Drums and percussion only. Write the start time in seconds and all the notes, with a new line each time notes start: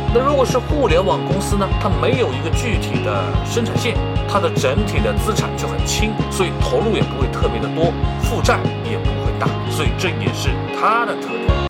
0.09 kick, closed hi-hat
0.29 closed hi-hat
0.50 snare, closed hi-hat
0.69 kick, closed hi-hat
0.90 kick, closed hi-hat
1.10 snare, closed hi-hat
1.31 snare, closed hi-hat
1.51 kick, open hi-hat
1.72 kick, closed hi-hat
1.92 kick, closed hi-hat
2.13 snare, closed hi-hat
2.32 closed hi-hat
2.53 kick, closed hi-hat
2.74 kick, closed hi-hat
2.94 snare, closed hi-hat
3.15 open hi-hat
3.35 kick, closed hi-hat
3.55 closed hi-hat
3.75 snare, closed hi-hat
3.95 kick, closed hi-hat
4.16 kick, closed hi-hat
4.36 snare, closed hi-hat
4.56 snare, closed hi-hat
4.77 kick, closed hi-hat
4.97 kick, closed hi-hat
5.17 kick, closed hi-hat
5.38 snare, closed hi-hat
5.58 closed hi-hat
5.78 kick, closed hi-hat
5.99 kick, snare, closed hi-hat
6.19 snare, closed hi-hat
6.41 open hi-hat
6.60 kick, closed hi-hat
6.81 closed hi-hat
7.01 snare, closed hi-hat
7.21 kick, closed hi-hat
7.42 kick, closed hi-hat
7.62 snare, closed hi-hat
7.83 snare, closed hi-hat
8.03 kick, open hi-hat
8.23 kick, closed hi-hat
8.44 kick, closed hi-hat
8.65 snare, closed hi-hat
8.85 closed hi-hat
9.05 kick, closed hi-hat
9.25 kick, closed hi-hat
9.46 snare, closed hi-hat
9.67 open hi-hat
9.86 kick, closed hi-hat
10.06 closed hi-hat
10.27 snare, closed hi-hat
10.47 kick, closed hi-hat
11.49 kick, crash